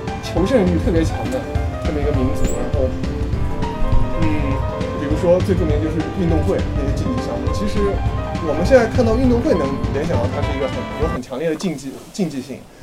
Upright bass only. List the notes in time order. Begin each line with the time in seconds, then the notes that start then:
0.07 G2
0.24 A2
0.37 A#2
0.54 muted upright bass stroke
0.66 E2
0.84 muted upright bass stroke
0.96 F1
1.13 muted upright bass stroke
1.26 C2
1.43 D2
1.55 D2
1.73 muted upright bass stroke
1.85 C2
2.02 muted upright bass stroke
2.15 F1
2.32 muted upright bass stroke
2.44 C2
2.61 D2
2.74 D2
2.91 muted upright bass stroke
3.04 B1
3.21 muted upright bass stroke
3.33 C2
3.51 muted upright bass stroke
3.62 G2
3.80 A2
3.92 A#2
4.09 muted upright bass stroke
4.22 G2
4.51 C2
4.69 muted upright bass stroke
4.81 G2
4.99 A2
5.10 A#2
5.28 muted upright bass stroke
5.40 G2
5.70 G1
5.88 muted upright bass stroke
5.99 D2
6.17 E2
6.29 F2
6.46 muted upright bass stroke
6.59 E1
6.88 F1
7.05 muted upright bass stroke
7.17 C2
7.34 D2
7.47 D2
7.63 muted upright bass stroke
7.76 B1
8.06 C2
8.24 muted upright bass stroke
8.36 G2
8.53 A2
8.65 A#2
8.83 muted upright bass stroke
8.95 G2
9.24 C2
9.54 G2
9.71 A2
9.84 A#2
10.01 muted upright bass stroke
10.14 G2
10.31 muted upright bass stroke
10.43 C2
10.73 G2
10.90 A2
11.02 A#2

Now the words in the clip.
求胜欲特别强的这么一个民族。然后，嗯，比如说最著名就是运动会那些竞技项目。其实我们现在看到运动会，能联想到它是一个很有很强烈的竞技竞技性，